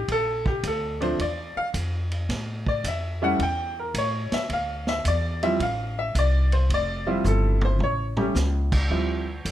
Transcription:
0.08 0.62 A#1 medium
0.08 0.47 A4 loud
0.08 kick soft
0.08 ride medium
0.46 0.64 G4 medium
0.46 kick medium
0.63 1.17 D2 medium
0.63 1.02 A4 medium
0.63 kick soft
0.63 hi-hat pedal soft
0.63 ride medium
1.00 1.17 F3 medium
1.00 1.17 A3 medium
1.00 1.17 C4 medium
1.00 1.17 D4 medium
1.00 1.19 C5 medium
1.00 ride soft
1.19 1.54 E2 medium
1.19 1.56 D5 medium
1.19 kick soft
1.19 ride medium
1.56 1.68 F5 loud
1.56 muted upright bass stroke soft
1.74 2.27 F2 loud
1.74 kick soft
1.74 hi-hat pedal medium
1.74 ride medium
2.12 ride soft
2.29 2.83 A2 medium
2.29 kick soft
2.29 snare soft
2.29 ride medium
2.66 2.85 D5 medium
2.66 kick medium
2.84 3.37 F2 medium
2.84 kick soft
2.84 hi-hat pedal medium
2.84 ride medium
2.88 3.22 E5 medium
3.22 3.38 G3 medium
3.22 3.38 A3 medium
3.22 3.38 C#4 medium
3.22 3.38 E4 medium
3.22 3.40 F#5 loud
3.39 3.93 E2 medium
3.39 3.77 G5 medium
3.39 kick soft
3.39 ride medium
3.80 3.95 A#4 medium
3.94 4.29 A2 loud
3.94 kick soft
3.94 hi-hat pedal medium
3.94 ride medium
3.98 4.33 C#5 medium
4.31 4.50 E5 medium
4.31 muted upright bass stroke soft
4.31 snare medium
4.31 ride medium
4.50 5.03 D2 medium
4.50 4.88 F5 medium
4.50 kick soft
4.50 ride medium
4.87 5.05 E5 medium
4.87 snare medium
5.05 5.58 E2 loud
5.05 5.42 D5 medium
5.05 kick soft
5.05 hi-hat pedal medium
5.05 ride medium
5.43 5.58 F3 medium
5.43 5.58 G3 medium
5.43 5.58 C4 medium
5.43 5.58 E4 medium
5.43 5.60 E5 medium
5.43 ride soft
5.60 6.13 A1 medium
5.60 5.97 F5 medium
5.60 kick soft
5.60 ride medium
5.99 6.15 E5 medium
6.15 6.68 C2 medium
6.15 6.53 D5 medium
6.15 kick soft
6.15 hi-hat pedal medium
6.15 ride medium
6.52 6.70 C5 medium
6.52 ride medium
6.70 7.23 F1 medium
6.70 kick soft
6.70 ride medium
6.74 7.08 D5 loud
7.07 7.76 F3 medium
7.07 7.76 G3 medium
7.07 7.76 C4 medium
7.07 7.76 E4 medium
7.07 7.25 F4 medium
7.24 7.78 G1 loud
7.24 7.62 A4 medium
7.24 hi-hat pedal medium
7.24 high tom soft
7.61 7.80 C5 medium
7.61 high tom medium
7.79 8.33 A1 medium
7.79 mid tom medium
7.84 8.05 C#5 medium
8.17 8.33 G3 medium
8.17 8.33 A3 medium
8.17 8.33 C#4 medium
8.17 8.33 G4 medium
8.17 mid tom loud
8.35 8.88 C#2 loud
8.35 snare medium
8.35 hi-hat pedal medium
8.72 kick medium
8.72 crash medium
8.90 9.43 D2 medium
8.90 9.24 F3 medium
8.90 9.24 G3 medium
8.90 9.24 C4 soft
8.90 9.24 E4 medium
8.90 kick soft
9.45 9.51 F2 medium
9.45 kick soft
9.45 hi-hat pedal medium
9.45 ride medium

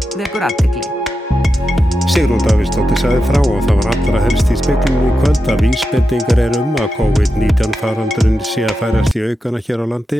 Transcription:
0.00 9.11 F4 medium
0.00 0.23 G#4 medium
0.00 2.49 C#5 medium
0.00 6.30 G#5 medium
0.00 closed hi-hat medium
0.11 closed hi-hat medium
0.25 finger snap loud
0.35 claves medium
0.40 3.82 A#5 medium
0.49 closed hi-hat soft
0.49 claves medium
0.58 kick loud
0.58 closed hi-hat medium
0.83 closed hi-hat medium
1.06 finger snap loud
1.06 closed hi-hat medium
1.30 1.43 C2 medium
1.44 1.79 F1 medium
1.44 kick loud
1.44 closed hi-hat soft
1.44 claves medium
1.54 closed hi-hat medium
1.68 claves medium
1.78 2.17 F2 medium
1.78 kick loud
1.91 closed hi-hat medium
2.01 closed hi-hat medium
2.15 2.25 D#1 medium
2.15 finger snap loud
2.15 kick medium
2.25 2.48 C2 medium
2.40 closed hi-hat soft
2.49 3.19 F1 loud
2.49 kick loud
2.49 closed hi-hat medium
2.72 closed hi-hat medium
2.94 7.13 D#5 medium
2.94 finger snap loud
2.94 closed hi-hat medium
3.10 claves soft
3.21 3.34 C2 medium
3.34 3.67 F1 medium
3.34 kick loud
3.34 closed hi-hat soft
3.44 closed hi-hat medium
3.68 5.10 F1 loud
3.68 kick loud
3.82 closed hi-hat medium
3.87 9.11 G5 medium
3.92 finger snap loud
3.92 closed hi-hat medium
4.06 claves soft
4.30 closed hi-hat soft
4.30 claves medium
4.39 kick loud
4.39 closed hi-hat medium
4.63 closed hi-hat medium
4.87 finger snap loud
4.87 closed hi-hat medium
5.11 5.24 C2 medium
5.25 5.57 F1 medium
5.25 kick loud
5.25 closed hi-hat soft
5.35 closed hi-hat medium
5.49 claves medium
5.59 kick loud
5.73 closed hi-hat medium
5.73 claves medium
5.82 finger snap loud
5.82 closed hi-hat medium
5.97 kick medium
6.20 closed hi-hat soft
6.30 kick loud
6.30 closed hi-hat medium
6.54 closed hi-hat medium
6.77 finger snap loud
6.77 closed hi-hat medium
6.92 claves soft
6.98 7.15 F1 medium
6.98 9.11 C#5 medium
7.15 7.48 F1 medium
7.15 kick loud
7.15 closed hi-hat soft
7.25 closed hi-hat medium
7.49 kick loud
7.63 closed hi-hat medium
7.73 finger snap loud
7.73 closed hi-hat medium
7.87 9.11 A#5 medium
7.87 claves soft
8.11 closed hi-hat soft
8.11 claves medium
8.20 kick loud
8.20 closed hi-hat medium
8.44 closed hi-hat medium
8.68 finger snap loud
8.68 closed hi-hat medium
8.92 9.05 C2 medium
9.06 9.11 F1 medium
9.06 kick loud
9.06 closed hi-hat soft

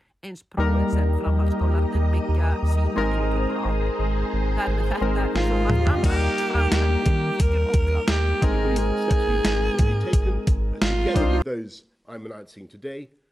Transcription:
0.57 0.83 D#2 medium
0.57 2.93 G3 medium
0.57 2.93 A#3 medium
0.57 2.94 D#4 medium
0.57 2.95 G4 medium
0.57 2.94 A#4 medium
0.57 2.95 D#5 medium
0.57 6.00 A#5 medium
0.57 6.00 D#6 medium
0.93 1.17 D#2 medium
1.27 1.51 D#2 medium
1.61 1.85 D#2 medium
1.95 2.19 D#2 loud
2.29 2.54 D#2 medium
2.63 2.87 D#2 medium
2.96 3.46 G#1 medium
2.96 4.97 G#3 medium
2.96 4.97 C4 medium
2.96 4.98 D#4 medium
2.96 5.68 G#4 medium
2.96 4.98 A#4 medium
2.96 5.68 C5 medium
3.65 3.90 G#1 medium
3.99 4.24 G#1 medium
4.33 4.58 G#1 medium
4.67 4.92 G#1 medium
5.01 5.26 G#1 medium
5.01 5.70 G#3 medium
5.01 5.70 C4 soft
5.01 5.70 D#4 soft
5.01 5.70 A#4 medium
5.35 5.71 G#1 medium
5.35 6.01 F4 medium
5.35 snare medium
5.69 5.94 D#2 medium
5.69 6.04 G4 medium
5.69 6.04 D#5 medium
5.69 mid tom medium
5.87 floor tom medium
6.03 6.28 D#2 loud
6.03 8.38 G3 medium
6.03 8.39 A#3 medium
6.03 8.39 D#4 medium
6.03 6.69 G4 medium
6.03 8.39 A#4 medium
6.03 kick loud
6.03 closed hi-hat medium
6.03 crash medium
6.38 closed hi-hat medium
6.55 6.67 D#2 medium
6.72 6.97 D#2 loud
6.72 7.42 G4 medium
6.72 snare loud
6.72 closed hi-hat medium
7.06 7.31 D#3 medium
7.06 kick medium
7.06 closed hi-hat medium
7.40 7.65 D#2 loud
7.40 8.11 A#4 medium
7.40 kick medium
7.40 closed hi-hat loud
7.74 7.99 D#2 loud
7.74 kick medium
7.74 closed hi-hat medium
8.08 8.33 D#2 loud
8.08 8.46 G4 medium
8.08 snare loud
8.08 closed hi-hat medium
8.42 8.92 G#1 medium
8.42 11.11 G#3 medium
8.42 11.11 C4 medium
8.42 11.12 D#4 medium
8.42 8.78 G#4 medium
8.42 11.12 A#4 medium
8.42 kick loud
8.42 closed hi-hat medium
8.76 10.51 G#4 loud
8.76 closed hi-hat medium
9.11 kick medium
9.11 closed hi-hat medium
9.28 9.40 G#1 medium
9.45 9.69 G#1 loud
9.45 snare loud
9.45 closed hi-hat medium
9.79 10.04 G#2 medium
9.79 kick medium
9.79 closed hi-hat medium
10.13 10.38 G#1 loud
10.13 kick medium
10.13 closed hi-hat loud
10.47 10.72 G#1 loud
10.47 kick medium
10.47 closed hi-hat medium
10.82 11.06 G#1 loud
10.82 11.42 F4 medium
10.82 snare loud
10.82 closed hi-hat medium
11.14 11.42 C2 medium
11.14 11.42 G3 medium
11.14 11.42 D4 medium
11.14 11.42 D#4 medium
11.14 11.42 C5 medium
11.14 kick loud
11.14 closed hi-hat medium

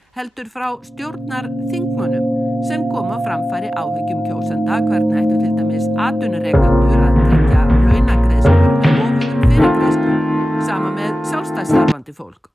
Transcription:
0.49 3.50 A#3 medium
0.49 3.49 C#4 medium
0.49 3.49 C5 medium
0.49 9.56 F5 medium
3.53 6.53 A3 medium
3.53 6.53 D#4 medium
3.53 9.56 C5 medium
6.53 7.49 A#1 medium
6.53 8.40 C#3 medium
6.53 9.56 A#3 medium
6.53 8.42 A#3 medium
6.53 kick loud
6.53 closed hi-hat medium
6.58 8.43 C4 medium
6.58 8.44 F4 medium
6.93 closed hi-hat medium
7.16 snare soft
7.31 snare loud
7.31 closed hi-hat medium
7.53 kick medium
7.70 8.43 A#1 medium
7.70 snare soft
7.70 closed hi-hat medium
7.91 kick medium
8.08 closed hi-hat medium
8.45 8.65 F2 medium
8.45 9.55 C#3 medium
8.45 9.56 A#3 medium
8.45 9.57 C4 medium
8.45 snare soft
8.45 closed hi-hat medium
8.51 9.58 A#4 medium
8.83 snare loud
8.83 closed hi-hat medium
9.21 closed hi-hat medium
9.43 9.58 A#2 medium
9.43 kick medium
9.57 11.65 D#3 medium
9.57 11.66 A3 medium
9.62 11.67 C4 medium
9.62 11.68 F4 medium
11.69 11.92 D#3 medium
11.69 11.92 A3 medium
11.73 11.92 C4 medium
11.73 11.92 F4 medium
11.88 snare medium

